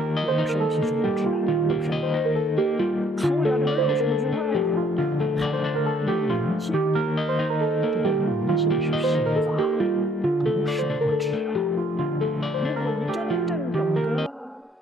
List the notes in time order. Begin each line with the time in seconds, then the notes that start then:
Already playing: D#3 A#3 A#4
0.17 D#5
0.28 C5
0.38 D#4
0.49 A#4
0.60 A4
0.82 A#3
1.04 G3 G4
1.26 F4
1.48 D#3 F4
1.70 A#3 G4
1.92 D#5
2.03 C5
2.14 D#4
2.25 A#4
2.35 A4
2.57 A#3 G4
2.79 G3 F4
3.23 D3 F4
3.45 A3 A4
3.67 D5
3.78 C5
3.89 D4
4.00 A#4
4.11 A4
4.33 A3
4.54 F3 G4
4.77 F4
4.98 D3 F4
5.20 A3 A4
5.42 D5
5.53 C5
5.64 D4
5.75 A#4
5.86 A4
6.08 A3 G4
6.30 F3 F4
6.73 D#3 G4
6.95 A#3 A#4
7.17 D#5
7.29 C5
7.39 D#4
7.50 A#4
7.61 A4
7.83 A#3
8.04 G3 G4
8.27 F4
8.49 D#3 F4
8.71 A#3 G4
8.93 D#5
9.03 C5
9.15 D#4
9.26 A#4
9.36 A4
9.58 A#3 G4
9.80 G3 F4
10.24 D3 F4
10.46 A3 A4
10.68 D5
10.78 C5
10.90 D4
11.01 A#4
11.12 A4
11.33 A3
11.55 F3 G4
11.77 F4
11.99 D3 F4
12.21 A3 A4
12.43 D5
12.54 C5
12.65 D4
12.76 A#4
12.87 A4
13.08 A3 G4
13.30 F3 F4
13.74 D#3 G4
13.96 A#3 A#4
14.18 D#5